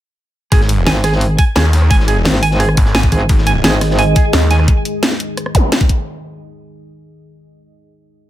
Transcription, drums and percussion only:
0.52 kick, closed hi-hat
0.61 snare
0.69 closed hi-hat
0.87 snare, closed hi-hat
0.95 snare
1.04 cross-stick, snare, closed hi-hat
1.12 snare
1.21 closed hi-hat
1.39 kick, closed hi-hat
1.55 snare, closed hi-hat
1.73 snare, closed hi-hat
1.82 cross-stick
1.91 kick, closed hi-hat
2.00 snare
2.08 closed hi-hat
2.25 snare, closed hi-hat
2.34 snare
2.43 closed hi-hat
2.51 snare
2.60 cross-stick, closed hi-hat
2.69 cross-stick
2.77 kick, closed hi-hat
2.85 snare
2.95 snare, closed hi-hat
3.03 kick
3.12 kick, closed hi-hat
3.29 kick, closed hi-hat
3.38 snare
3.46 closed hi-hat
3.64 snare, closed hi-hat
3.73 snare
3.81 cross-stick, snare, closed hi-hat
3.91 snare
3.98 closed hi-hat
4.15 kick, closed hi-hat
4.33 snare, closed hi-hat
4.50 snare, closed hi-hat
4.59 cross-stick
4.68 kick, closed hi-hat
4.85 closed hi-hat
5.03 snare, closed hi-hat
5.11 snare
5.20 closed hi-hat
5.37 cross-stick, closed hi-hat
5.46 cross-stick
5.55 kick, closed hi-hat
5.72 snare, closed hi-hat
5.81 kick
5.89 kick, closed hi-hat

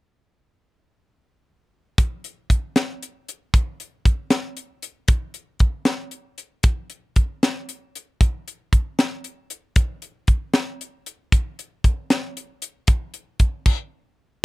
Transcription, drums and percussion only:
1.98 kick, closed hi-hat
2.24 closed hi-hat
2.50 kick, closed hi-hat
2.76 snare, closed hi-hat
3.03 closed hi-hat
3.29 closed hi-hat
3.54 kick, closed hi-hat
3.80 closed hi-hat
4.05 kick, closed hi-hat
4.30 snare, closed hi-hat
4.57 closed hi-hat
4.82 closed hi-hat
5.08 kick, closed hi-hat
5.34 closed hi-hat
5.59 kick, closed hi-hat
5.85 snare, closed hi-hat
6.11 closed hi-hat
6.38 closed hi-hat
6.63 kick, closed hi-hat
6.90 closed hi-hat
7.16 kick, closed hi-hat
7.43 snare, closed hi-hat
7.69 closed hi-hat
7.95 closed hi-hat
8.21 kick, closed hi-hat
8.48 closed hi-hat
8.73 kick, closed hi-hat
8.99 snare, closed hi-hat
9.24 closed hi-hat
9.50 closed hi-hat
9.76 kick, closed hi-hat
10.02 closed hi-hat
10.27 kick, closed hi-hat
10.54 snare, closed hi-hat
10.81 closed hi-hat
11.06 closed hi-hat
11.32 kick, closed hi-hat
11.59 closed hi-hat
11.84 kick, closed hi-hat
12.10 snare, closed hi-hat
12.37 closed hi-hat
12.62 closed hi-hat
12.87 kick, closed hi-hat
13.14 closed hi-hat
13.39 kick, closed hi-hat
13.66 kick, crash

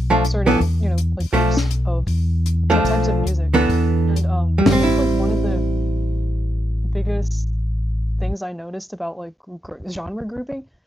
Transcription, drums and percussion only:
0.25 closed hi-hat
0.47 open hi-hat
0.60 kick, open hi-hat
0.98 closed hi-hat
1.20 open hi-hat
1.33 kick, open hi-hat
1.57 snare
1.71 closed hi-hat
2.07 kick, open hi-hat
2.46 closed hi-hat
2.85 kick, open hi-hat
3.27 closed hi-hat
3.54 open hi-hat
3.69 kick, open hi-hat
4.16 closed hi-hat
4.66 snare, floor tom, open hi-hat

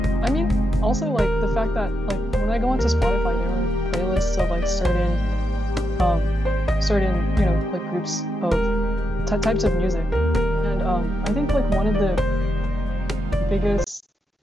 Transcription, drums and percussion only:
0.04 cajon bass
0.10 cajon slap
0.21 cajon slap
0.27 cajon slap
0.50 cajon bass
0.73 cajon bass
1.19 cajon bass
1.41 cajon slap
1.64 cajon slap
1.87 cajon slap
2.10 cajon slap
2.33 cajon bass
2.56 cajon slap
3.02 cajon bass
3.25 cajon slap
3.48 cajon slap
3.70 cajon slap
3.94 cajon slap
4.17 cajon bass
4.39 cajon bass
4.85 cajon bass
5.08 cajon slap
5.31 cajon slap
5.54 cajon slap
5.77 cajon slap
6.00 cajon bass
6.23 cajon slap
6.68 cajon bass
6.91 cajon slap
7.14 cajon slap
7.37 cajon bass
7.43 cajon slap
7.49 cajon slap
7.54 cajon slap
8.52 cajon bass
8.74 cajon slap
8.97 cajon slap
9.20 cajon slap
9.43 cajon slap
9.66 cajon bass
9.89 cajon slap
10.35 cajon bass
10.57 cajon slap
10.80 cajon slap
11.03 cajon slap
11.26 cajon slap
11.49 cajon bass
11.72 cajon bass
12.18 cajon bass
12.41 cajon slap
12.64 cajon slap
12.86 cajon slap
13.10 cajon slap
13.33 cajon bass
13.55 cajon slap

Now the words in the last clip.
I mean, also like the fact that like when I go onto Spotify, there are playlists of like certain, um, certain you know like groups of ty types of music, and um, I think like one of the biggest